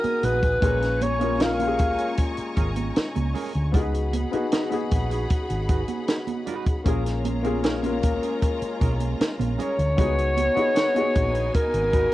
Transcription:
Already playing: french horn section C#3 B3 D#4 F#4, string section B3 G#5 D#6, grand piano B3 D#4 F#4 G#4, celesta G#4, alto saxophone A#4
0.04 muted clean electric guitar stroke, muted fingered electric bass stroke, closed hi-hat, high conga
0.23 fingered electric bass A#1, clean electric guitar D#4 F#4 B4, alto saxophone B4, closed hi-hat, low conga
0.42 kick, closed hi-hat
0.60 fingered electric bass A#1, grand piano A#2 C#4 F4 G#4, french horn section A#2 G#3 C#4, clean electric guitar C#4 G#4 A#4, string section G#5 A#5 C#6, kick, closed hi-hat, muted conga, low conga
0.81 muted clean electric guitar stroke, snare, closed hi-hat
1.01 alto saxophone C#5, muted clean electric guitar stroke, closed hi-hat, muted conga, high conga
1.19 grand piano A#3 C#4 F4 A#4, clean electric guitar C#4 G#4 A#4, closed hi-hat, high conga
1.39 clean electric guitar C#4 G#4 A#4, celesta F4, alto saxophone F5, snare, closed hi-hat
1.57 grand piano A#3 C#4 F4 G4, closed hi-hat, high conga
1.68 grand piano G#4
1.79 muted clean electric guitar stroke, kick, closed hi-hat
1.97 clean electric guitar C#4 G#4 A#4, closed hi-hat
2.17 muted clean electric guitar stroke, kick, closed hi-hat
2.37 muted fingered electric bass stroke, closed hi-hat
2.56 fingered electric bass G#1, clean electric guitar C#4 G#4 A#4, kick, closed hi-hat, muted conga
2.75 muted clean electric guitar stroke, closed hi-hat, high conga
2.96 muted fingered electric bass stroke, snare, closed hi-hat, muted conga
3.15 fingered electric bass C#2, muted clean electric guitar stroke, closed hi-hat, high conga
3.34 clean electric guitar C#4 G#4 A#4, open hi-hat, muted conga, low conga
3.55 fingered electric bass D2, closed hi-hat
3.72 fingered electric bass C#2, french horn section C#3 B3 D#4 F#4, grand piano B3 D#4 F#4, clean electric guitar D#4 F#4 B4, string section G#4 F#5 B5, kick, closed hi-hat, low conga
3.76 grand piano G#4
3.93 muted clean electric guitar stroke, closed hi-hat
4.13 muted clean electric guitar stroke, closed hi-hat, high conga
4.31 grand piano B3 D#4 F#4 G#4, clean electric guitar D#4 F#4 B4, muted fingered electric bass stroke, closed hi-hat, high conga
4.52 clean electric guitar D#4 F#4 B4, celesta G#4, snare, closed hi-hat, muted conga
4.70 grand piano B3 D#4 F#4 G#4, closed hi-hat, high conga
4.91 fingered electric bass A#1, muted clean electric guitar stroke, kick, closed hi-hat, muted conga
5.10 clean electric guitar D#4 F#4 B4, closed hi-hat
5.30 muted clean electric guitar stroke, kick, closed hi-hat
5.50 fingered electric bass G#1, closed hi-hat
5.69 clean electric guitar D#4 F#4 B4, kick, closed hi-hat
5.88 muted clean electric guitar stroke, closed hi-hat, high conga
6.08 snare, closed hi-hat
6.27 muted clean electric guitar stroke, closed hi-hat, high conga
6.46 clean electric guitar D#4 F#4 B4, closed hi-hat, muted conga, low conga
6.66 muted clean electric guitar stroke, kick, closed hi-hat
6.84 fingered electric bass A#1, french horn section G#3 A#3 C#4, grand piano A#3 C#4 F4 G#4, clean electric guitar C#4 G#4 A#4, string section F4 C#5 A#5, kick, closed hi-hat, low conga
7.05 muted clean electric guitar stroke, snare, closed hi-hat
7.24 muted clean electric guitar stroke, closed hi-hat, muted conga, high conga
7.43 grand piano A#3 C#4 F4, clean electric guitar C#4 G#4 A#4, closed hi-hat, high conga
7.47 grand piano G#4
7.63 clean electric guitar C#4 G#4 A#4, snare, closed hi-hat, muted conga
7.82 grand piano A#3 C#4 F4 A#4, closed hi-hat, high conga
8.03 muted clean electric guitar stroke, kick, closed hi-hat
8.22 clean electric guitar C#4 G#4 A#4, closed hi-hat
8.41 celesta A#4, muted clean electric guitar stroke, kick, closed hi-hat
8.62 muted fingered electric bass stroke, closed hi-hat
8.80 fingered electric bass B1, clean electric guitar C#4 G#4 A#4, kick, closed hi-hat, muted conga
9.00 muted clean electric guitar stroke, closed hi-hat, high conga
9.20 muted fingered electric bass stroke, snare, closed hi-hat
9.39 fingered electric bass A#1, muted clean electric guitar stroke, closed hi-hat, high conga
9.58 clean electric guitar C#4 G#4 A#4, alto saxophone C#5, closed hi-hat, muted conga, low conga
9.79 fingered electric bass D2, closed hi-hat
9.97 fingered electric bass C#2, french horn section C#3 B3 D#4 F#4, grand piano B3 D#4 F#4 G#4, string section B3 D#4 G#5, clean electric guitar D#4 F#4 B4, kick, closed hi-hat, muted conga, low conga
10.19 closed hi-hat
10.37 muted clean electric guitar stroke, closed hi-hat, muted conga, high conga
10.55 grand piano B3 D#4 F#4 G#4, clean electric guitar D#4 F#4 B4, muted fingered electric bass stroke, closed hi-hat, high conga
10.75 clean electric guitar D#4 F#4 B4, snare, closed hi-hat, muted conga
10.94 grand piano B3 D#4 F#4 G#4, closed hi-hat, high conga
11.14 fingered electric bass A#1, muted clean electric guitar stroke, kick, closed hi-hat
11.34 clean electric guitar D#4 F#4 B4, closed hi-hat
11.54 alto saxophone A#4, muted clean electric guitar stroke, kick, closed hi-hat, muted conga
11.74 fingered electric bass G#1, closed hi-hat
11.92 clean electric guitar D#4 F#4 B4, celesta F#4, kick, closed hi-hat, muted conga

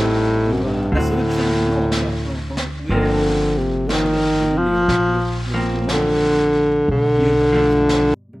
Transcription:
Already playing: upright bass A1, hollow-body jazz guitar G3 C4 D#4
0.00 baritone saxophone A2
0.52 baritone saxophone F#2
0.63 baritone saxophone G2
0.92 upright bass D2, baritone saxophone A2, hollow-body jazz guitar D3 C4, brush sweep
0.97 hollow-body jazz guitar F#4
1.92 brush sweep, snare, hi-hat pedal
2.57 snare
2.89 upright bass G1, hollow-body jazz guitar F3 A#3 C4, brush sweep
2.94 baritone saxophone D3
3.58 baritone saxophone C3
3.87 baritone saxophone D3, brush sweep, snare, hi-hat pedal
3.92 baritone saxophone D#3
4.58 baritone saxophone F3
4.88 upright bass A#1, brush sweep, snare
5.54 hollow-body jazz guitar F3 A#3 C4
5.89 baritone saxophone D3, brush sweep, snare, hi-hat pedal
6.88 upright bass B1, baritone saxophone D3, brush sweep
7.52 hollow-body jazz guitar F3 A3
7.57 hollow-body jazz guitar D4
7.89 brush sweep, snare, hi-hat pedal

